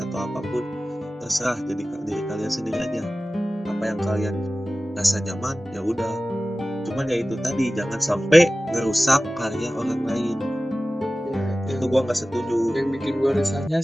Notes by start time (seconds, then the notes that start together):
Already playing: C3 G3 C4
0.01 C5
0.16 D#4 A#4
0.43 D3 B4
0.72 B3
1.01 D4
1.30 B3
1.58 D4
1.84 F4
2.12 D#3 G4
2.42 C4
2.73 C4 D#4 D#5
3.02 F3 D5
3.34 G#3
3.65 G#3 D4 C5
3.99 G2 G4
4.33 C4
4.66 C4 D#4
4.99 G2
5.31 B3
5.65 B3 D4
5.98 A#2 A#4
6.30 G3
6.59 G3 D4 G5
6.90 C3 D#5
7.21 G3
7.37 D5
7.51 G3 D#4 C5
7.82 C#3 A#4
8.12 G3
8.40 G4 G5
8.67 E4 E5
8.98 G4
9.12 D5
9.24 E4 C#5
9.54 D3 F#4
9.81 C4
10.09 A3 D5
10.40 C4 C5
10.71 A3
11.01 D4 A4
11.33 G2 G4
11.67 A#3
11.99 D3
12.32 A#3 D4 A#4
12.68 D3
13.00 D4 D#4 C5
13.29 G2 D#5
13.34 A#3 D4 G4 D5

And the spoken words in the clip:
atau apa pun terserah jadi diri kalian sendiri aja. Apa yang kalian rasa nyaman ya udah. Cuman ya itu tadi jangan sampai ngerusak karya orang lain. Ya, itu yang gua nggak setuju. yang bikin gue resahnya